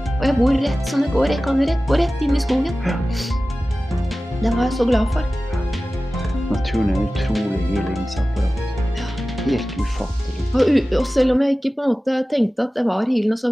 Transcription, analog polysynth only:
\new Staff \with { instrumentName = "Analog polysynth" } { \clef bass \time 4/4 \key f \minor \tempo 4 = 148 r4. <g,, e, c>16 r4 r16 <c, g, e>8 r8 | r4. <des, bes, f>16 r4 r16 <des, bes, f>8 r8 | r4. <aes,, f, c>16 r4 r16 <aes,, f, c>8 r8 | r4. <aes,, f, c>16 r4 r16 <aes,, f, c>8 r8 |
r4. <g,, e, c>16 r4 r16 <c, g, e>8 r8 | r4. <des, bes, f>16 r4 r16 <des, bes, f>8 r8 | r1 | }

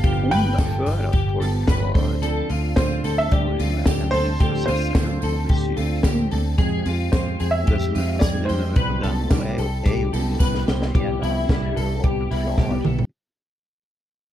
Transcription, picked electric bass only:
\new Staff \with { instrumentName = "Picked electric bass" } { \clef bass \time 4/4 \key c \major \tempo 4 = 110 g,,8 g,,8 g,,8 g,,8 g,,8 g,,8 g,,8 d,8~ | d,8 d,8 d,8 d,8 d,8 d,8 d,8 d,8 | d,8 d,8 d,8 d,8 d,8 d,8 d,8 d,8 | f,8 f,8 f,8 f,8 f,8 f,8 f,8 f,8 |
c,8 c,8 c,8 c,8 c,8 c,8 c,8 c,8 | c,8 c,8 c,8 c,8 c,8 c,8 c,8 b,,8 | }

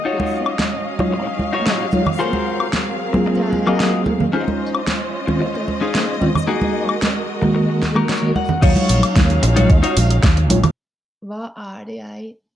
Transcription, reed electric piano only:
\new Staff \with { instrumentName = "Reed electric piano" } { \time 4/4 \key ees \dorian \tempo 4 = 112 r4. r16 <ges ees' f' des''>16 r4. <ges ees' f' des''>16 r16 | r4. r16 <ges bes c' f' aes'>4 <ges bes c' aes' f''>4~ <ges bes c' aes' f''>16 | r4. r16 <ees c' des' f'>16 r4. <ees c' des' f'>16 r16 | r4. r16 <ees aes bes ges'>4 <ees aes bes ges'>16 r16 <ees aes bes ges'>16 r8 |
<ges ees' des'' f''>4. r16 <ges ees' f' des''>16 r4. <ges ees' f' des''>16 r16 | }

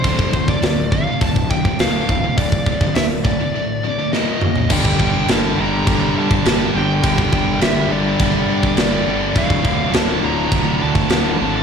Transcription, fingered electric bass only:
\new Staff \with { instrumentName = "Fingered electric bass" } { \clef bass \time 4/4 \key g \dorian \tempo 4 = 103 d,,8 d,,8 d,,4 d,,4 d,,8 d,,8 | d,,8 d,,8 d,,4 r2 | g,,8 g,,8 g,,8 g,,8 g,,8 g,8 g,,8 g,,8 | g,,8 g,,8 g,,8 g,,8 g,,8 g,8 g,,8 g,,8 |
d,,8 d,,8 d,,8 d,,8 d,,8 d,8 d,,8 gis,,8 | }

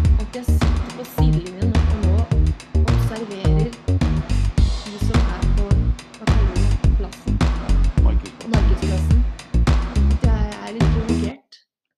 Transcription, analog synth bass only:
\new Staff \with { instrumentName = "Analog synth bass" } { \clef bass \time 4/4 \key fis \major \tempo 4 = 106 dis,8 r16 dis,16 dis,8 r8 dis8 r16 fis,16 dis,8 e,8 | dis,8 r16 dis,16 ais,8 r8 dis8 r16 fis,16 dis,8 g,,8 | fis,,16 r8 gis,,16 r8 fis,,8 ais,,8 r8 gis,,8 g,,8 | fis,,16 r8 gis,,16 r8 fis,,8 ais,,8 r8 gis,,8 dis,8~ |
dis,16 r8 ais,,16 r8 cis,8 ais,,8 r8 dis,8 e,8 | }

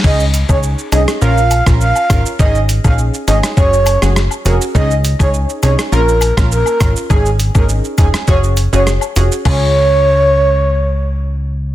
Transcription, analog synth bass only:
\new Staff \with { instrumentName = "Analog synth bass" } { \clef bass \time 4/4 \key des \major \tempo 4 = 102 des,8. des,8 r16 c,16 r16 bes,,8. bes,,8 r16 aes,,16 r16 | aes,,8. bes,,8 r16 aes,,16 r16 ges,,8. ges,,8 r16 f,,16 r16 | des,8. des,8 r16 c,16 r16 bes,,8. bes,,8 r16 aes,,16 r16 | aes,,8. aes,,8 r16 f,,16 r16 ges,,8. ges,,8 r16 f,,16 r16 |
des,1 | }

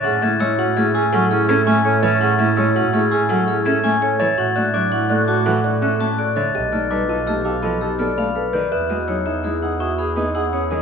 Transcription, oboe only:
\new Staff \with { instrumentName = "Oboe" } { \time 6/4 \key a \major \tempo 4 = 166 cis'8 cis'8 cis'8 cis'8 cis'8 cis'8 cis'8 cis'8 cis'8 cis'8 cis'8 cis'8 | cis'8 cis'8 cis'8 cis'8 cis'8 cis'8 cis'8 cis'8 cis'8 cis'8 cis'8 r8 | fis'8 fis'8 fis'8 fis'8 fis'8 fis'8 fis'8 fis'8 fis'8 fis'8 fis'8 r8 | a'8 a'8 a'8 a'8 a'8 a'8 a'8 a'8 a'8 a'8 a'8 r8 |
\key e \major gis'8 gis'8 gis'8 gis'8 gis'8 gis'8 gis'8 gis'8 gis'8 gis'8 gis'8 gis'8 | }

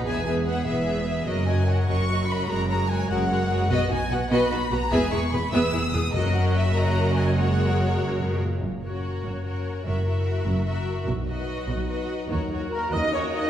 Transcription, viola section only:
\new Staff \with { instrumentName = "Viola section" } { \time 6/8 \key fis \mixolydian \tempo 4. = 98 <b gis'>8 <b gis'>8 <b gis'>8 <b gis'>8 <b gis'>8 <b gis'>8 | <fis fis'>8 <fis fis'>8 <fis fis'>8 <fis fis'>8 <fis fis'>8 <fis fis'>8 | <gis fis'>8 <gis fis'>8 <gis fis'>8 <gis fis'>8 <gis fis'>8 <gis fis'>8 | <b fis'>8 <b fis'>8 <b fis'>8 <b fis'>8 <b fis'>8 <b fis'>8 |
<b gis'>8 <b gis'>8 <b gis'>8 <b gis'>8 <b gis'>8 <b gis'>8 | <fis fis'>4. <fis fis'>4. | <gis fis'>2~ <gis fis'>8 r8 | \key fis \major r8 fis'4. fis'4 |
fis'8 fis'4. fis'4 | r8 fis'4. fis'4 | fis'8 fis'4. fis'4 | }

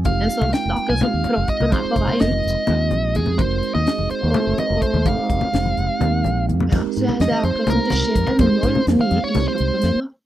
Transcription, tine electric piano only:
\new Staff \with { instrumentName = "Tine electric piano" } { \time 7/8 \key f \minor \tempo 4 = 126 << { r2. r8 | r2. r8 | r2. r8 | r2 r8 g''8 f''8 |
r2. r8 | r2. r8 | } \\ { <aes c' ees' f' g'>4 <aes c' ees' f' bes'>4 <aes c' ees' f' g'>4. | <aes c' ees' f' aes'>4 <aes c' ees' f' bes'>4 <aes c' ees' f' g'>4. | <aes c' ees' ges' bes'>4 <aes c' ees' ges' aes'>4 <aes c' ees' ges' bes'>4. | <aes c' ees' g' bes'>4 <aes c' ees' g' c''>4 <aes c' ees' g' bes'>4. |
<aes c' ees' g' bes'>4 <aes c' ees' g' c''>4 <aes c' ees' g' c''>4. | <aes c' ees' g' bes'>4 <aes c' ees' g' c''>4 <aes c' ees' g' c''>4. | } >> }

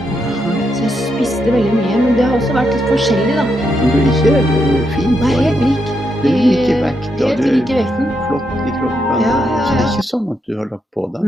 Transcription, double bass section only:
\new Staff \with { instrumentName = "Double bass section" } { \clef bass \time 6/8 \key aes \major \tempo 4. = 50 des,4. des,4. | des,4. ees,4. | aes,,4. aes,,4. | \key f \minor f,,8 f,,8 f,,8 f,,8 f,,8 f,,8 | }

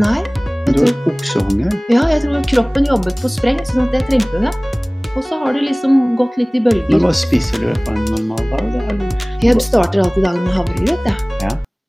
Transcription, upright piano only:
\new Staff \with { instrumentName = "Upright piano" } { \time 4/4 \key cis \minor \tempo 4 = 144 cis''8. b'16 cis''8 a'8 b'8 gis'8 b'8 r8 | gis'8 fis'8 gis'8 fis'2~ fis'8 | cis''8. b'16 cis''8 a'8 b'8 a'8 cis''8 r8 | a'8 fis'8 gis'8 fis'2~ fis'8 |
cis''8. b'16 cis''8 a'8 b'8 gis'8 b'8 r8 | gis'8 fis'8 gis'8 fis'2~ fis'8 | cis''8. b'16 cis''8 a'8 b'8 a'8 cis''8 r8 | }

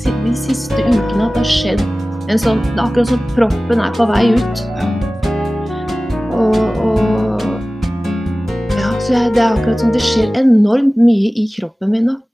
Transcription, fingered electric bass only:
\new Staff \with { instrumentName = "Fingered electric bass" } { \clef bass \time 4/4 \key cis \dorian \tempo 4 = 139 cis,4. gis,,8 gis,,4 gis,,4 | fis,4. cis,8 cis,4 cis,4 | f,4. ces8 ais,,4 fis,4 | \key ees \minor ees,2 bes,,4 bes,,8 ees,8 |
bes,,2 f,4 f,8 bes,,8 | aes,,2 ees,4 ees,8 aes,8 | }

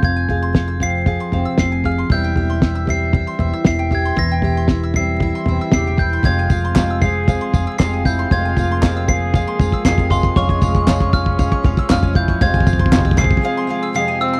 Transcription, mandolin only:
\new Staff \with { instrumentName = "Mandolin" } { \time 4/4 \key f \minor \tempo 4 = 116 <f'' aes'' c'''>16 aes''16 f''16 c'''16 f''16 e'''16 f''8 f''16 c'''16 f''16 e'''16 f''16 aes''16 f''16 c'''16 | e''16 g''16 e''16 c'''16 e''16 e'''16 e''8 e''16 c'''16 e''16 e'''16 e''16 g''16 e''16 c'''16 | e''16 g''16 e''16 c'''16 e''16 e'''16 e''8 e''16 c'''16 e''16 e'''16 e''16 g''16 e''16 c'''16 | f''16 aes''16 f''16 c'''16 f''16 e'''16 f''8 f''16 c'''16 f''16 e'''16 f''16 aes''16 f''16 c'''16 |
f''16 aes''16 f''16 c'''16 f''16 e'''16 f''8 f''16 c'''16 f''16 e'''16 f''16 aes''16 f''16 c'''16 | f''16 aes''16 f''16 des'''16 f''16 des'''16 f''8 f''16 des'''16 f''16 e'''16 f''16 aes''16 f''16 des'''16 | f''16 aes''16 f''16 c'''16 f''16 e'''16 f''8 f''16 c'''16 f''16 e'''16 f''16 aes''16 f''16 c'''16 | }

